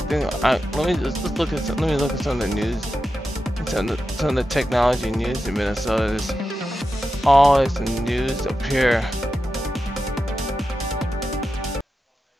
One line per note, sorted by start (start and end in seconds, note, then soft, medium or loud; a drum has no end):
0.00 6.40 G3 medium
0.00 0.12 D4 medium
0.10 0.20 G3 loud
0.10 6.42 A3 medium
0.10 kick loud
0.10 closed hi-hat soft
0.21 0.27 G1 medium
0.21 0.28 A3 loud
0.21 closed hi-hat soft
0.31 0.38 G1 loud
0.31 0.35 A#3 medium
0.31 open hi-hat loud
0.31 percussion blips soft
0.42 0.48 G1 medium
0.42 0.49 G3 medium
0.42 closed hi-hat medium
0.52 0.59 G3 medium
0.52 kick loud
0.52 snare loud
0.52 closed hi-hat medium
0.52 percussion blips medium
0.63 0.69 A1 medium
0.63 0.67 G3 loud
0.63 closed hi-hat soft
0.73 0.80 A1 loud
0.73 0.77 G3 medium
0.73 open hi-hat medium
0.84 0.90 A1 medium
0.84 0.90 A4 medium
0.84 closed hi-hat medium
0.84 percussion blips soft
0.94 1.04 F3 loud
0.94 kick loud
0.94 closed hi-hat soft
1.05 1.11 G1 medium
1.05 1.11 A3 medium
1.05 closed hi-hat soft
1.05 percussion blips medium
1.15 1.21 G1 loud
1.15 1.19 A#3 medium
1.15 open hi-hat loud
1.26 1.32 G1 medium
1.26 1.32 D4 medium
1.26 closed hi-hat medium
1.36 1.43 G3 medium
1.36 kick loud
1.36 snare loud
1.36 closed hi-hat soft
1.36 percussion blips soft
1.47 1.53 G1 medium
1.47 1.51 G3 loud
1.47 closed hi-hat soft
1.57 1.63 G1 loud
1.57 1.64 G3 medium
1.57 open hi-hat medium
1.57 percussion blips medium
1.68 1.74 G1 medium
1.68 1.74 A4 medium
1.68 closed hi-hat medium
1.78 1.88 G3 loud
1.78 kick loud
1.78 closed hi-hat medium
1.89 1.95 G1 medium
1.89 1.95 A3 loud
1.89 closed hi-hat soft
1.89 percussion blips soft
1.99 2.05 G1 loud
1.99 2.03 A#3 medium
1.99 open hi-hat loud
2.10 2.16 G1 medium
2.10 2.16 G3 medium
2.10 closed hi-hat medium
2.10 percussion blips medium
2.20 2.27 G3 medium
2.20 kick loud
2.20 snare loud
2.20 closed hi-hat medium
2.31 2.37 A1 medium
2.31 2.35 G3 loud
2.31 closed hi-hat soft
2.41 2.47 A1 loud
2.41 2.45 G3 medium
2.41 open hi-hat medium
2.41 percussion blips soft
2.52 2.58 A1 medium
2.52 2.58 A4 medium
2.52 closed hi-hat medium
2.62 2.72 F3 loud
2.62 kick loud
2.62 closed hi-hat medium
2.62 percussion blips medium
2.72 2.79 G1 medium
2.72 2.79 A3 medium
2.72 closed hi-hat soft
2.83 2.89 G1 loud
2.83 2.87 A#3 medium
2.83 open hi-hat loud
2.93 3.00 G1 medium
2.93 3.00 D4 medium
2.93 closed hi-hat medium
2.93 percussion blips soft
3.04 3.11 G3 medium
3.04 kick loud
3.04 snare loud
3.04 closed hi-hat medium
3.14 3.21 A#1 medium
3.14 3.19 G3 loud
3.14 closed hi-hat soft
3.14 percussion blips medium
3.25 3.31 A#1 loud
3.25 3.32 G3 medium
3.25 open hi-hat medium
3.35 3.42 A#1 medium
3.35 3.42 A4 medium
3.35 closed hi-hat medium
3.46 3.56 G3 loud
3.46 kick loud
3.46 closed hi-hat medium
3.46 percussion blips soft
3.56 3.63 G1 medium
3.56 3.63 A3 loud
3.56 closed hi-hat soft
3.67 3.73 G1 loud
3.67 3.71 A#3 medium
3.67 open hi-hat loud
3.67 percussion blips medium
3.77 3.84 G1 medium
3.77 3.84 G3 medium
3.77 closed hi-hat medium
3.88 3.95 G3 medium
3.88 kick loud
3.88 snare loud
3.88 closed hi-hat medium
3.98 4.05 A1 medium
3.98 4.02 G3 loud
3.98 closed hi-hat soft
3.98 percussion blips soft
4.09 4.15 A1 loud
4.09 4.13 G3 medium
4.09 open hi-hat medium
4.19 4.26 A1 medium
4.19 4.26 A4 medium
4.19 closed hi-hat medium
4.19 percussion blips medium
4.30 4.40 F3 loud
4.30 kick loud
4.30 closed hi-hat medium
4.40 4.47 G1 medium
4.40 4.47 A3 medium
4.40 closed hi-hat soft
4.51 4.57 G1 loud
4.51 4.55 A#3 medium
4.51 open hi-hat loud
4.51 percussion blips soft
4.61 4.68 G1 medium
4.61 4.68 D4 medium
4.61 closed hi-hat medium
4.72 4.79 G3 medium
4.72 kick loud
4.72 snare loud
4.72 closed hi-hat medium
4.72 percussion blips medium
4.82 4.89 G1 medium
4.82 4.86 G3 loud
4.82 closed hi-hat soft
4.93 4.99 G1 loud
4.93 5.00 G3 medium
4.93 open hi-hat medium
5.03 5.10 G1 medium
5.03 5.10 A4 medium
5.03 closed hi-hat medium
5.03 percussion blips soft
5.14 5.24 G3 loud
5.14 kick loud
5.14 closed hi-hat medium
5.24 5.31 G1 medium
5.24 5.31 A3 loud
5.24 closed hi-hat soft
5.24 percussion blips medium
5.35 5.41 G1 loud
5.35 5.39 A#3 medium
5.35 open hi-hat loud
5.45 5.52 G1 medium
5.45 5.52 G3 medium
5.45 closed hi-hat medium
5.56 kick loud
5.56 snare loud
5.56 closed hi-hat medium
5.56 percussion blips soft
5.66 5.73 A1 medium
5.66 5.70 G3 loud
5.66 closed hi-hat soft
5.77 5.83 A1 loud
5.77 5.81 G3 medium
5.77 open hi-hat medium
5.77 percussion blips medium
5.87 5.94 A1 medium
5.87 5.94 A4 medium
5.87 closed hi-hat medium
5.98 6.08 F3 loud
5.98 kick loud
5.98 closed hi-hat medium
5.98 reverse cymbal medium
6.08 6.15 G1 medium
6.08 6.15 A3 medium
6.08 closed hi-hat soft
6.08 percussion blips soft
6.19 6.25 A#1 loud
6.19 6.28 G3 medium
6.19 open hi-hat loud
6.29 6.35 A#1 medium
6.29 6.36 G3 medium
6.29 closed hi-hat medium
6.29 percussion blips medium
6.40 6.46 G3 loud
6.50 6.54 G4 loud
6.61 6.65 F3 loud
6.71 6.78 A#3 medium
6.82 6.92 G3 loud
6.82 11.81 G3 medium
6.82 11.81 D4 medium
6.82 11.81 G4 medium
6.82 kick loud
6.82 closed hi-hat medium
6.82 crash loud
6.82 percussion blips soft
6.92 6.98 G1 medium
6.92 6.99 A3 loud
6.92 closed hi-hat soft
7.03 7.09 G1 loud
7.03 7.07 A#3 medium
7.03 open hi-hat loud
7.03 percussion blips medium
7.13 7.19 G1 medium
7.13 7.20 G3 medium
7.13 11.81 D5 medium
7.13 closed hi-hat medium
7.24 7.30 G3 medium
7.24 kick loud
7.24 snare loud
7.24 closed hi-hat medium
7.34 7.40 A1 medium
7.34 7.38 G3 loud
7.34 closed hi-hat soft
7.34 percussion blips soft
7.45 7.51 A1 loud
7.45 7.49 G3 medium
7.45 11.81 G5 medium
7.45 open hi-hat medium
7.55 7.61 A1 medium
7.55 7.62 A4 medium
7.55 closed hi-hat medium
7.55 percussion blips soft
7.66 7.75 F3 loud
7.66 kick loud
7.66 closed hi-hat medium
7.76 7.82 G1 medium
7.76 7.83 A3 medium
7.76 closed hi-hat soft
7.76 percussion blips medium
7.86 7.93 G1 loud
7.86 7.91 A#3 medium
7.86 open hi-hat loud
7.97 8.03 G1 medium
7.97 8.04 D4 medium
7.97 closed hi-hat medium
8.07 8.14 G3 medium
8.07 kick loud
8.07 snare loud
8.07 closed hi-hat medium
8.07 percussion blips soft
8.18 8.24 G1 medium
8.18 8.22 G3 loud
8.18 closed hi-hat soft
8.28 8.35 G1 loud
8.28 8.35 G3 medium
8.28 open hi-hat medium
8.28 percussion blips soft
8.39 8.45 G1 medium
8.39 8.46 A4 medium
8.39 closed hi-hat medium
8.49 8.59 G3 loud
8.49 kick loud
8.49 closed hi-hat medium
8.49 percussion blips medium
8.60 8.66 G1 medium
8.60 8.67 A3 loud
8.60 closed hi-hat soft
8.70 8.77 G1 loud
8.70 8.74 A#3 medium
8.70 open hi-hat loud
8.81 8.87 G1 medium
8.81 8.88 G3 medium
8.81 closed hi-hat medium
8.81 percussion blips soft
8.91 8.98 G3 medium
8.91 kick loud
8.91 snare loud
8.91 closed hi-hat medium
9.02 9.08 A1 medium
9.02 9.06 G3 loud
9.02 closed hi-hat soft
9.02 percussion blips soft
9.12 9.19 A1 loud
9.12 9.16 G3 medium
9.12 open hi-hat loud
9.23 9.29 A1 medium
9.23 9.30 A4 medium
9.23 closed hi-hat medium
9.23 percussion blips medium
9.33 9.43 F3 loud
9.33 kick loud
9.33 closed hi-hat medium
9.44 9.50 G1 medium
9.44 9.51 A3 medium
9.44 closed hi-hat soft
9.54 9.61 G1 loud
9.54 9.58 A#3 medium
9.54 open hi-hat loud
9.54 percussion blips soft
9.65 9.71 G1 medium
9.65 9.72 D4 medium
9.65 closed hi-hat medium
9.75 9.82 G3 medium
9.75 kick loud
9.75 snare loud
9.75 closed hi-hat medium
9.75 percussion blips soft
9.86 9.92 F1 medium
9.86 9.90 G3 loud
9.86 closed hi-hat soft
9.96 10.03 F1 loud
9.96 10.03 G3 medium
9.96 open hi-hat loud
9.96 percussion blips medium
10.07 10.13 F1 medium
10.07 10.14 A4 medium
10.07 closed hi-hat medium
10.17 10.27 G3 loud
10.17 kick loud
10.17 closed hi-hat medium
10.28 10.34 G1 medium
10.28 10.35 A3 loud
10.28 closed hi-hat soft
10.28 percussion blips soft
10.38 10.45 G1 loud
10.38 10.42 A#3 medium
10.38 open hi-hat loud
10.49 10.55 G1 medium
10.49 10.56 G3 medium
10.49 closed hi-hat medium
10.49 percussion blips soft
10.59 10.66 G3 medium
10.59 kick loud
10.59 snare loud
10.59 closed hi-hat medium
10.70 10.76 A1 medium
10.70 10.74 G3 loud
10.70 closed hi-hat soft
10.70 percussion blips medium
10.80 10.87 A1 loud
10.80 10.84 G3 medium
10.80 open hi-hat loud
10.91 10.97 A1 medium
10.91 10.97 A4 medium
10.91 closed hi-hat medium
11.01 11.11 F3 loud
11.01 kick loud
11.01 closed hi-hat medium
11.01 percussion blips soft
11.12 11.18 G1 medium
11.12 11.18 A3 medium
11.12 closed hi-hat soft
11.22 11.29 G1 loud
11.22 11.26 A#3 medium
11.22 open hi-hat loud
11.22 percussion blips soft
11.33 11.39 G1 medium
11.33 11.39 D4 medium
11.33 closed hi-hat medium
11.43 11.50 G3 medium
11.43 kick loud
11.43 snare loud
11.43 closed hi-hat medium
11.43 percussion blips medium
11.54 11.60 G1 medium
11.54 11.58 G3 loud
11.54 closed hi-hat soft
11.64 11.70 G1 loud
11.64 11.71 G3 medium
11.64 open hi-hat loud
11.75 11.81 G1 medium
11.75 11.81 A4 medium
11.75 closed hi-hat medium
11.75 percussion blips soft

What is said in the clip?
think I let me just let's look at some, let me look at some of the news and some of the, some of the technology news in Minnesota. This all is the news up here.